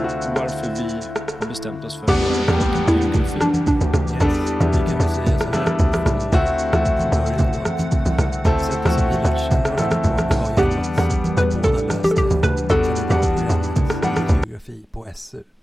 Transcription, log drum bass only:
2.08 2.47 E2 loud
2.48 2.86 E2 loud
2.88 3.39 E2 loud
3.81 3.93 D2 medium
3.94 4.19 D2 loud
4.20 4.59 E2 loud
4.60 4.98 E2 loud
5.00 5.51 E2 loud
5.79 6.05 D2 loud
6.06 6.32 B1 medium
6.33 6.72 D2 loud
6.73 7.11 D2 loud
7.12 7.63 D2 loud
8.06 8.18 C2 loud
8.19 8.44 C2 loud
8.45 8.84 D2 loud
8.85 9.23 D2 loud
9.25 9.76 D2 loud
10.04 10.30 C2 medium
10.31 10.56 B1 medium
10.57 10.96 E2 loud
10.98 11.36 E2 loud
11.37 11.88 E2 loud
12.31 12.43 D2 medium
12.43 12.69 D2 medium
12.70 13.09 E2 loud
13.10 13.48 E2 loud
13.49 14.01 E2 loud
14.29 14.44 D2 loud

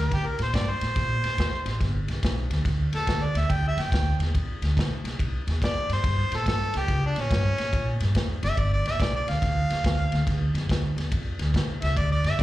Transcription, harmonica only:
0.00 0.12 A#4 medium
0.13 0.28 G4 loud
0.27 0.40 A#4 medium
0.43 0.56 C5 medium
0.54 0.72 D5 medium
0.70 1.92 C5 loud
2.96 3.26 A4 loud
3.24 3.40 D5 medium
3.38 3.53 E5 medium
3.52 3.65 G5 medium
3.68 3.83 E5 medium
3.81 4.21 G5 medium
5.64 5.90 D5 loud
5.93 6.36 C5 medium
6.35 6.47 A4 medium
6.48 6.74 A4 loud
6.77 7.03 G4 loud
7.06 7.22 D4 medium
7.20 8.00 C#4 loud
8.46 8.60 E5 loud
8.59 8.72 D5 loud
8.73 8.86 D5 loud
8.88 9.03 E5 loud
9.02 9.14 D5 medium
9.15 9.31 D5 medium
9.29 10.52 F5 loud
11.84 11.97 E5 loud
11.97 12.11 D5 loud
12.12 12.25 D5 medium
12.26 12.41 E5 loud
12.40 12.43 D5 medium

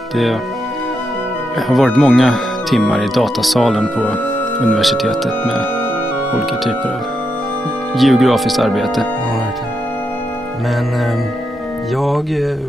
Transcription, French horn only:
0.10 0.33 D#3 medium
0.31 0.55 F#3 medium
0.53 0.75 B3 medium
0.74 0.96 D#4 medium
0.95 1.17 B3 medium
1.16 1.38 F#3 medium
1.36 1.59 D#3 medium
1.57 1.78 F#3 medium
1.79 2.01 B3 medium
1.99 2.23 D#4 medium
2.21 2.44 B3 medium
2.43 2.65 F#3 medium
2.64 2.87 D#3 medium
2.86 3.12 F#3 medium
3.10 3.35 B3 medium
3.33 3.56 D#4 medium
3.57 3.80 C#3 medium
3.78 4.02 E3 medium
4.00 4.24 A#3 medium
4.22 4.46 C#4 medium
4.44 4.66 A#3 medium
4.65 4.88 E3 medium
4.87 5.09 C#3 medium
5.07 5.28 E3 medium
5.28 5.50 A#3 medium
5.49 5.71 C#4 medium
5.69 5.91 A#3 medium
5.90 6.14 E3 medium
6.12 6.35 C#3 medium
6.34 6.57 E3 medium
6.55 6.79 A#3 medium
6.77 6.98 C#4 medium
6.99 9.45 B3 medium
9.62 10.58 B3 medium
10.60 11.57 B3 medium
11.59 11.94 A#3 medium

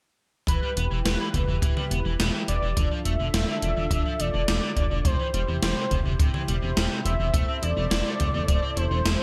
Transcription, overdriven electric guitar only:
0.48 0.59 E3 medium
0.63 0.70 G3 medium
0.77 0.84 B3 medium
0.91 0.98 E3 medium
1.05 1.16 B3 loud
1.19 1.27 E3 medium
1.34 1.41 E3 medium
1.48 1.55 E3 loud
1.62 1.73 E3 loud
1.76 1.84 G3 medium
1.91 1.98 B3 medium
2.05 2.12 E3 medium
2.19 2.30 B3 medium
2.34 2.41 E3 medium
2.48 2.55 E3 medium
2.62 2.70 E3 loud
2.77 2.88 D3 medium
2.91 2.98 F3 medium
3.05 3.13 A3 medium
3.20 3.27 D3 medium
3.34 3.45 A3 loud
3.48 3.55 D3 medium
3.62 3.70 D3 medium
3.77 3.84 D3 loud
3.91 4.02 D3 loud
4.05 4.13 F3 medium
4.20 4.27 A3 medium
4.34 4.41 D3 medium
4.48 4.59 A3 loud
4.62 4.70 D3 medium
4.77 4.84 D3 medium
4.91 4.98 D3 loud
5.05 5.16 C3 medium
5.19 5.27 E3 medium
5.34 5.41 G3 medium
5.48 5.55 C3 medium
5.62 5.73 G3 loud
5.77 5.84 C3 medium
5.91 5.98 C3 medium
6.05 6.12 C3 loud
6.20 6.30 C3 loud
6.34 6.41 E3 medium
6.48 6.55 G3 medium
6.62 6.70 C3 medium
6.77 6.87 G3 loud
6.91 6.98 C3 medium
7.05 7.12 C3 medium
7.20 7.27 C3 loud
7.34 7.45 A3 loud
7.48 7.55 C4 medium
7.63 7.70 E4 medium
7.77 7.84 A3 medium
7.91 8.02 E4 loud
8.06 8.13 A3 medium
8.20 8.27 A3 medium
8.34 8.41 A3 loud
8.48 8.59 A3 loud
8.62 8.70 C4 medium
8.77 8.84 E4 medium
8.91 8.98 A3 medium
9.05 9.16 E4 medium
9.20 9.23 A3 medium

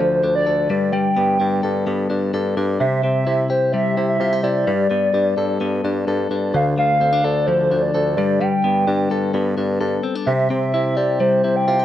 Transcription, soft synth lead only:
0.00 0.35 C5 medium
0.35 0.68 D5 loud
0.71 0.94 D5 loud
0.92 1.86 G5 loud
2.80 3.02 E5 medium
3.03 3.47 E5 loud
3.50 3.72 C5 loud
3.72 4.05 E5 loud
4.09 4.45 E5 loud
4.43 6.07 D5 loud
6.55 6.65 F5 medium
6.79 7.26 F5 loud
7.24 7.48 D5 loud
7.46 7.83 C5 loud
7.82 8.16 D5 loud
8.16 8.41 D5 medium
8.39 9.33 G5 loud
10.26 10.48 E5 medium
10.50 10.98 E5 loud
10.97 11.19 D5 loud
11.20 11.57 C5 loud
11.56 11.85 G5 loud

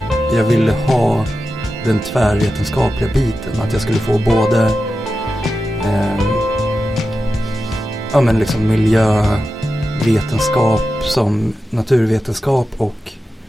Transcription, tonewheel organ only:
0.10 3.13 E3 medium
0.10 3.11 F3 medium
0.10 3.12 A3 medium
0.10 3.12 C4 medium
1.25 1.44 D5 medium
1.46 1.62 E5 medium
1.63 1.99 F5 medium
2.01 2.37 G5 medium
2.39 3.12 A5 medium
3.14 9.20 G3 medium
3.14 9.20 A3 medium
3.14 9.21 C4 medium
3.14 9.21 E4 medium
9.23 11.15 A3 medium
9.23 11.15 C4 medium
9.23 11.15 F4 medium
9.23 11.15 E5 medium

